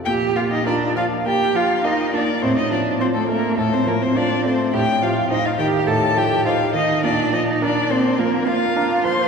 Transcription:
<<
  \new Staff \with { instrumentName = "Violin" } { \time 4/4 \key bes \major \tempo 4 = 104 g''8 f''16 ees''16 d''8 f''8 g''8 f''8 ees''8 d''8 | c''16 ees''16 d''8 c''16 a'16 bes'8 a'16 c''16 bes'16 c''16 d''8 c''8 | g''8 f''8 ees''16 f''16 g''8 a''8 g''8 f''8 ees''8 | d''8 ees''8 d''8 c''8 bes'8 f''4 c'''8 | }
  \new Staff \with { instrumentName = "Cello" } { \time 4/4 \key bes \major g'8 f'16 ees'16 d'8 f'8 g'8 f'8 ees'8 d'8 | c'16 ees'16 d'8 c'16 a16 bes8 a16 c'16 bes16 c'16 d'8 c'8 | g'8 f'8 ees'16 f'16 g'8 a'8 g'8 f'8 ees'8 | d'8 ees'8 d'8 c'8 bes8 f'4 c''8 | }
  \new Staff \with { instrumentName = "Grand piano" } { \time 4/4 \key bes \major bes,8 bes8 <f' bes'>8 f8 bes8 f8 <f' bes'>8 bes8 | a,8 f8 <f' c''>8 a8 a,8 f8 <f' c''>8 a8 | a,8 f8 <ees' c''>8 ees8 a,8 f8 <ees' c''>8 ees8 | bes,8 f8 <d' bes'>8 bes8 f8 bes8 <d' bes'>8 f8 | }
>>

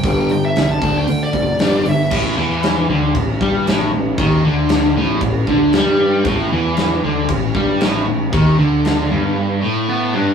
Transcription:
<<
  \new Staff \with { instrumentName = "Lead electric guitar" } { \time 4/4 \key g \mixolydian \tempo 4 = 116 g''8 g''16 e''8 a''8 g''8 d''4~ d''16 e''8 | r1 | r1 | r1 |
r2. b8 d'8 | }
  \new Staff \with { instrumentName = "Overdriven electric guitar" } { \clef bass \time 4/4 \key g \mixolydian <g, d g>8 <g, d>8 <g, d>8 <d a d'>8 <d a>8 <d a>8 <g, d g>8 <g, d>8 | a,8 e4 d8 a,8 g8 a,8 a,8 | dis8 d4 a,8 a,8 d8 g4 | a,8 e4 d8 a,8 g8 a,8 a,8 |
dis8 d4 g,4 a,4 g,8 | }
  \new Staff \with { instrumentName = "Distorted electric guitar" } { \clef bass \time 4/4 \key g \mixolydian r1 | a,8 e4 d8 a,8 g8 a,8 a,8 | dis8 d4 a,8 a,8 d8 g4 | a,8 e4 d8 a,8 g8 a,8 a,8 |
dis8 d4 g,4 a,4 g,8 | }
  \new Staff \with { instrumentName = "Fingered electric bass" } { \clef bass \time 4/4 \key g \mixolydian g,,4 c,8 d,8 d8 fis,,8 g,,8 g,,8 | a,,8 e,4 d,8 a,,8 g,8 a,,8 a,,8 | dis,8 d,4 a,,8 a,,8 d,8 g,4 | a,,8 e,4 d,8 a,,8 g,8 a,,8 a,,8 |
dis,8 d,4 g,,8 r2 | }
  \new DrumStaff \with { instrumentName = "Drums" } \drummode { \time 4/4 <hho bd>8 hho8 <hho sn>8 <hho bd>8 hho8 <hho bd>8 <hho sn>8 hho8 | <cymc bd>4 <cymc sn>4 <cymc bd>8 bd8 <cymc sn>4 | <cymc bd>4 <cymc sn>4 <cymc bd>8 bd8 <cymc sn>4 | <cymc bd>4 <cymc sn>4 <cymc bd>8 bd8 <cymc sn>4 |
<cymc bd>4 <cymc sn>4 r4 r4 | }
>>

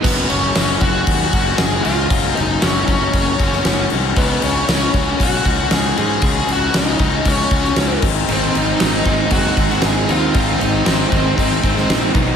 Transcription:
<<
  \new Staff \with { instrumentName = "Lead electric guitar" } { \time 4/4 \key gis \dorian \tempo 4 = 116 b8 cis'4 fis'4. gis'8 eis'8~ | eis'8 dis'8 cis'8 cis'2 r8 | b8 cis'4. fis'4 gis'8 gis'8~ | gis'8 fis'8 dis'4 cis'4. r8 |
bis8 dis'4. fis'4 gis'8 eis'8~ | eis'8 dis'8 bis8 bis8 bis4. r8 | }
  \new Staff \with { instrumentName = "Overdriven electric guitar" } { \time 4/4 \key gis \dorian <fis gis cis' fis'>4 <fis gis cis' fis'>8 <gis cis' fis'>4 <gis cis' fis'>4 <gis cis' fis'>8 | <fis gis cis' fis'>4 <fis gis cis' fis'>8 <gis cis' fis'>4 <gis cis' fis'>4 <gis cis' fis'>8 | <cis gis cis' fis'>4 <cis gis cis' fis'>8 <gis cis' fis'>4 <gis cis' fis'>4 <gis cis' fis'>8 | <cis gis cis' fis'>4 <cis gis cis' fis'>8 <gis cis' fis'>4 <gis cis' fis'>4 <gis, dis gis bis dis'>8 |
<gis, dis gis bis dis'>4 <gis, dis gis bis dis'>8 <gis bis dis'>4 <gis bis dis'>4 <gis bis dis'>8 | <gis, dis gis bis dis'>4 <gis, dis gis bis dis'>8 <gis bis dis'>4 <gis bis dis'>4 <b, dis fis b dis'>8 | }
  \new Staff \with { instrumentName = "Overdriven electric guitar" } { \time 4/4 \key gis \dorian r1 | r1 | r1 | r1 |
<gis, dis gis bis dis'>8 <gis bis dis'>8 <dis gis bis dis'>8 <gis bis dis'>8 <gis, dis gis bis dis'>4 <dis gis bis dis'>8 <gis bis dis'>8 | <gis, dis gis bis dis'>8 <gis bis dis'>8 <dis gis bis dis'>8 <gis bis dis'>8 <gis, dis gis bis dis'>4 <dis gis bis dis'>8 <b, dis fis b dis'>8 | }
  \new Staff \with { instrumentName = "Fingered electric bass" } { \clef bass \time 4/4 \key gis \dorian fis,,8 fis,,8 fis,,8 fis,,8 dis,8 fis,,8 fis,,8 cis,8 | fis,,8 fis,,8 fis,,8 fis,,8 fis,,8 fis,,8 fis,,8 bis,,8 | cis,8 cis,8 cis,8 cis,8 b,,8 cis,8 cis,8 gis,8 | cis,8 cis,8 cis,8 cis,8 cis,8 cis,8 cis,8 gis,,8 |
gis,,8 gis,,8 gis,,8 gis,,8 fis,,8 gis,,8 gis,,8 dis,8 | gis,,8 gis,,8 gis,,8 gis,,8 gis,,8 gis,,8 ais,,8 b,,8 | }
  \new DrumStaff \with { instrumentName = "Drums" } \drummode { \time 4/4 <cymc bd>8 cymc8 <cymc sn>8 <cymc bd>8 <cymc bd>8 <cymc bd>8 <cymc sn>8 cymc8 | <cymc bd>8 cymc8 <cymc sn>8 <cymc bd>8 <cymc bd>8 <cymc bd>16 sn16 <cymc sn>8 cymc8 | <cymc bd>8 cymc8 <cymc sn>8 <cymc bd>8 <cymc bd>8 <cymc bd>8 <cymc sn>8 cymc8 | <cymc bd>8 cymc8 <cymc sn>8 <cymc bd>8 <cymc bd>8 <cymc bd>16 sn16 <cymc sn>8 <cymc bd>8 |
cymc8 cymc8 <cymc sn>8 <cymc bd>8 <cymc bd>8 <cymc bd>16 sn16 <cymc sn>8 cymc8 | <cymc bd>8 cymc8 <cymc sn>8 <cymc bd>8 <cymc bd>8 <cymc bd>16 sn16 <cymc sn>8 <cymc bd>8 | }
>>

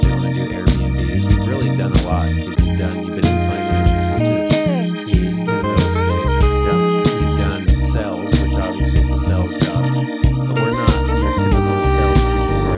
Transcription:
<<
  \new Staff \with { instrumentName = "Tenor saxophone" } { \time 4/4 \key c \minor \tempo 4 = 94 r1 | r4 f'8 f'4 ees'8 ees'8 r8 | r8 bes'16 c''16 bes'16 bes'16 c''16 bes'16 aes'2 | r1 |
r8 bes'16 c''16 bes'16 bes'16 c''16 bes'16 g'2 | }
  \new Staff \with { instrumentName = "Tonewheel organ" } { \time 4/4 \key c \minor <bes ees' d''>1 | <aes ees' g''>1~ | <aes ees' g''>1 | <bes d' ees'>1~ |
<bes d' ees'>1 | }
  \new Staff \with { instrumentName = "Fingered electric bass" } { \clef bass \time 4/4 \key c \minor c8. r16 c,8. g,8. c8 r16 e,8 r16 | f,8 r8 f,8 r16 f,8. bes,16 r8 f8 r16 | f8. r16 f,8. c,8. f8 r16 d,8 r16 | c,8 r8 c,8 r16 c,8. f,16 r8 c8 r16 |
c8. r16 c,8. g,8. c,8 bes,,8 g,,8 | }
  \new DrumStaff \with { instrumentName = "Drums" } \drummode { \time 4/4 <hh bd>8 hh8 <hh bd sn tamb>8 hh8 <hh bd>8 hh8 <hh bd sn tamb>8 hh8 | <hh bd>8 hh8 <hh sn tamb>8 hh8 <hh bd>8 hh8 <hh sn tamb>8 hh8 | <hh bd>8 hh8 <hh sn tamb>8 hh8 <hh bd>8 hh8 <hh sn tamb>8 hh8 | <hh bd>8 hh8 <hh sn tamb>8 hh8 <hh bd>8 hh8 <hh sn tamb>8 hh8 |
<hh bd>8 hh8 <hh bd sn tamb>8 hh8 <hh bd>8 hh8 <hh bd sn tamb>8 hh8 | }
>>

